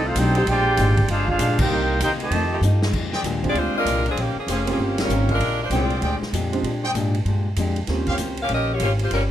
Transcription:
Already playing: C2
0.05 A3 C4 D#4 F4 A4 C5 F5
0.15 B1 F2 D#3 A3 C4 D4 D#4 G4 A4 C5 G5, hi-hat pedal, ride
0.35 D3 G#3 C4 G4, ride
0.46 A#1 A#2 G#3 D4 G4, ride
0.50 F4 G4 C5 D5 G5
0.77 G#1 A#2 D3 G#3 C4 D4 G4, hi-hat pedal, ride
0.97 kick, ride
1.08 G1 A#2 G#3 D4 F4 G4 G#4 C5 F5, ride
1.28 G#3 D4 F4 G#4 C5 F5, kick
1.39 A#1 A#2 G#3 D4 G4, hi-hat pedal, ride
1.59 A#3 D#4 G4 A#4 C5 G5, kick, crash
1.70 C2 C3 A#3 D#4 G4
2.00 D#2 C3 A#3 D#4 G4 A#4 C5 G5, hi-hat pedal, ride
2.19 C3 D#3 A3 G4 C5 A5, muted upright bass stroke, ride
2.24 D#5
2.30 F2 F3 A3 D#4, ride
2.35 G4
2.52 F3 A3 D#4 G4
2.61 G2 F3 A3 D#4, hi-hat pedal
2.65 G4
2.82 snare
2.93 F2 A#2 G#3 D4 G4, kick, crash
3.13 G#4 C5 D5 G5, snare
3.23 D#2 A#2 G#3 D4 G4, hi-hat pedal, ride
3.43 G#3 C4 D4 F4 G4, kick, ride
3.48 C4 F4 G#4 D5
3.54 D2 A#2 G#3 D4 F4 C5, ride
3.59 G4
3.74 G#3 D4 F4 A#4, muted upright bass stroke
3.85 C2 A#2 G#3 D4 G4, hi-hat pedal, ride
4.06 F3 C4 D4 G#4, ride
4.15 A#1 D#3 F3 C#4 G4 C5, ride
4.19 A#3 C#4 G4
4.36 F3 A#3 C#4 G#4, muted upright bass stroke
4.47 F1 D#3 C#4 G4 C5 C#5 F5, hi-hat pedal, ride
4.51 F3 A#3 G#4
4.66 A#3 C4 C#4 F4 G4, ride
4.71 F3 A#3 C#4 G#4
4.78 G1 D#3 C#4 G4 C5
4.82 F3 A#3 C#4 G4
4.98 G3 C#4 F4 A#4, snare, ride
5.08 G#1 D#3 A#3 C4 C#4 F4 G4 A#4 C5, hi-hat pedal
5.29 G#3 D4 F4 A#4, kick, ride
5.39 A#1 A#2 G#3 D4 G4, ride
5.61 G#3 D4 F4 C5
5.70 C2 A#2 G#3 C4 D4 F4 G4 G#4 C5 D5 G5, hi-hat pedal, ride
5.90 ride
6.01 D2 A#2 G#3 D4 G4 G#4 C5 D5 G5, ride
6.21 muted upright bass stroke, snare
6.33 F2 A#2 G#3 D4 G4, hi-hat pedal, ride
6.52 G#3 C4 D4 F4 G4, ride
6.63 A#2 G#3 D4 G4, ride
6.84 G#4 C5 D5 G5, snare
6.94 G#2 A#2 G#3 D4 G4, hi-hat pedal, ride
7.14 ride
7.25 G2 A#2 G#3 D4 G4, ride
7.56 F2 A#2 G#3 D4 G4, hi-hat pedal, ride
7.76 ride
7.87 D#2 D#3 A#3 C4 C#4 F4 G4 C5, snare, ride
8.07 G4 C5 C#5 F5, kick, ride
8.18 C#2 D#3 C#4 G4 C5, hi-hat pedal, ride
8.37 ride
8.42 C#4 G4 A#4 F5
8.49 A#1 D#3 C#4 G4 C5, ride
8.53 C#4 G4 A#4 D#5
8.72 A#3 F4 G4 C#5
8.80 G#1 D#3 A#3 C#4 F4 G4 C5 C#5, hi-hat pedal, ride
8.99 A#3 F4 G4 C5, ride
9.11 G1 D#3 G3 C#4 F4 G4 A#4 C5, ride

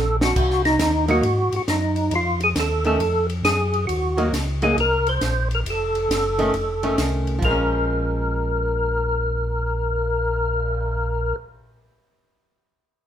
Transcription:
Already playing: A#1 A4
0.21 F#4, snare
0.36 C2, kick, crash
0.50 snare
0.65 D#4, snare, ride
0.79 D#2, snare, hi-hat pedal, ride
1.08 F#3 A#3 D#4 F#4, ride
1.23 G#2, ride
1.52 G#2, ride
1.56 F#4
1.68 F#2 D#4, snare, hi-hat pedal, ride
1.96 ride
2.11 F2, ride
2.15 F4
2.40 G#4, ride
2.56 D#2 A4, snare, hi-hat pedal, ride
2.84 D#3 A3 C#4 A4, ride
3.00 F2, ride
3.30 ride
3.43 F#2 G#4, snare, hi-hat pedal, ride
3.74 ride
3.87 D#2 F#4, ride
4.17 F#3 A#3 D#4, ride
4.32 C#2, snare, hi-hat pedal, ride
4.62 F#3 A#3 D#4 G#4, ride
4.77 C2 A#4, ride
5.07 C5, ride
5.21 A#1, snare, hi-hat pedal, ride
5.51 A#4, ride
5.66 F1, ride
5.70 A4
5.95 ride
6.09 F#1, snare, hi-hat pedal, ride
6.39 D#3 A3 C#4, ride
6.54 F1, ride
6.83 D#3 A3 C#4, ride
6.98 C2, snare, hi-hat pedal, ride
7.27 ride
7.39 A#1 F3, kick, crash
7.45 G#3 A#4
7.51 C#4
7.71 cymbal swell

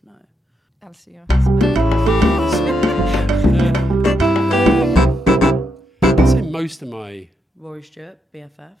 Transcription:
1.29 C2, high bongo, high conga, high timbale, claves
1.46 G3 G4, high conga
1.61 B2 D4, high bongo, high conga, high timbale, low timbale
1.76 A1 C#3 E4 E5, high bongo, high conga, high timbale, claves
1.92 high bongo, high conga
2.06 E3 A3 G4 A4, high bongo, high conga, high timbale
2.21 D2 E3 E4, high bongo, low bongo, high conga, high timbale, low timbale, claves
2.37 C#3 E4, high bongo, high conga
2.52 A2 F3 D4 F4, high bongo, high conga, high timbale
2.67 D3 C4 F4 C5, high conga
2.83 high bongo, high conga, high timbale, low timbale, claves
2.98 G1 F3 F4, high bongo
3.14 high bongo, high conga, high timbale
3.29 D4 D5, high bongo, high conga, high timbale, claves
3.43 C2, high bongo, low bongo, high conga, low timbale
3.59 E3 E4, high bongo, high conga, high timbale
3.75 high bongo, high conga, high timbale, claves
3.90 G3 G4, high conga
4.04 B2 D4, high bongo, high conga, high timbale, low timbale
4.19 G2 C3 E4 E5, high bongo, high conga, high timbale, claves
4.36 high bongo, high conga
4.50 E3 B3 G4 B4, high bongo, high conga, high timbale
4.65 C2 E3 E4, high bongo, low bongo, high conga, high timbale, low timbale, claves
4.81 B2 D4, high bongo, high conga
4.95 C2 C3 C4 E4 G4, low bongo, low conga, high timbale, claves
5.26 C2 C3 C4 E4 G4, low bongo, low conga, high timbale, claves
5.41 C2 C3 C4 E4 G4, low bongo, low conga, high timbale, claves
6.02 C2 C3 C4 E4 G4, low bongo, low conga, high timbale, claves
6.17 C2 G2 C3 G3 B3 C4 D4 E4, low bongo, low conga, low timbale, claves

